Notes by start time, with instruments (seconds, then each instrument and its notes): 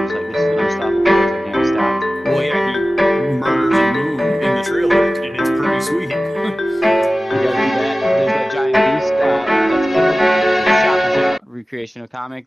Already playing: double bass F2, vibraphone C4
0.10 marimba A4
0.34 cello E3, vibraphone A4, marimba D5
0.58 cello G3
0.82 vibraphone F4, marimba G4
1.05 cello G3, vibraphone A4, marimba D5
1.54 cello C3, vibraphone E4, marimba G4
1.78 cello G3, vibraphone C4
2.02 marimba A4
2.26 cello E3, vibraphone A4, marimba D5
2.50 cello G3
2.74 vibraphone F4, marimba G4
2.98 cello G3, vibraphone A4, marimba D5
3.45 cello C3, vibraphone E4, marimba G4
3.70 cello G3, vibraphone C4
3.94 marimba A4
4.18 cello E3, vibraphone A4, marimba D5
4.42 cello G3
4.66 vibraphone F4, marimba G4
4.90 cello G3, vibraphone A4, marimba D5
5.38 cello C3, vibraphone E4, marimba G4
5.62 cello G3, vibraphone C4
5.87 marimba A4
6.10 cello E3, vibraphone A4, marimba D5
6.35 cello G3
6.59 vibraphone F4, marimba G4
6.82 double bass A2, cello A3, alto flute G4, violin section G4 C#5, vibraphone C#5, marimba E5
7.30 cello C#3, vibraphone F#4, marimba G4
7.55 cello A3, vibraphone C#4
7.79 marimba A4
8.01 cello F#3, vibraphone C#5, marimba E5
8.26 cello A3
8.50 marimba G4, vibraphone G4
8.74 double bass D2, cello A3, alto flute F#4, violin section F#4 C#5, vibraphone F#4, marimba E5
8.99 alto flute F#4, vibraphone C#5
9.22 cello C#3, alto flute F#4, marimba A4
9.45 cello A3, vibraphone E4, alto flute F#4
9.69 vibraphone C#4, alto flute F#4, marimba C#5
9.94 cello E3, alto flute F#4, marimba E5
10.18 cello A3, alto flute F#4, vibraphone C#5
10.42 alto flute F#4, marimba A4
10.66 cello A3, vibraphone F#4, alto flute F#4, marimba E5
10.90 alto flute F#4, vibraphone C#5
11.14 cello C#3, alto flute F#4, marimba A4